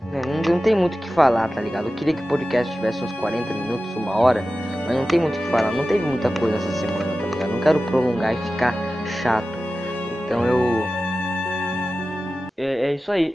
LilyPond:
<<
  \new Staff \with { instrumentName = "Violin" } { \time 4/4 \key fis \minor \tempo 4 = 58 a'4 cis''4 a''8 gis''4. | fis''4 d''4 cis''4 b'4 | gis'4 cis''4 a''2 | }
  \new Staff \with { instrumentName = "Grand piano" } { \time 4/4 \key fis \minor fis,16 cis'16 cis''16 cis'16 fis'16 cis16 fis'16 cis'16 cis16 cis'16 cis''16 cis'16 fis'16 cis16 fis'16 cis'16 | fis,16 b16 d''16 b16 gis'16 fis16 gis'16 b16 fis,16 fis16 d''16 b16 gis'16 fis16 gis'16 b16 | eis,16 gis16 cis''16 gis16 gis'16 eis16 gis'16 gis16 fis,16 cis'16 cis''16 cis'16 fis'16 cis16 fis'16 cis'16 | }
  \new Staff \with { instrumentName = "Viola" } { \time 4/4 \key fis \minor cis'4 b4 cis'2 | d'1 | cis'4 b8 cis'4. cis'8 d'8 | }
  \new Staff \with { instrumentName = "Cello" } { \clef bass \time 4/4 \key fis \minor fis4 gis4 fis4 e8 fis8 | gis8 a8 b8 fis8 gis8 e8 fis4 | gis4 eis4 fis2 | }
>>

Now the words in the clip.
Né? Não, não tem muito o que falar, tá ligado? Eu queria que o podcast tivesse uns 40 minutos, uma hora. Mas não tem muito o que falar. Não teve muita coisa essa semana, tá ligado? Não quero prolongar e ficar chato. Então eu. É, é isso aí.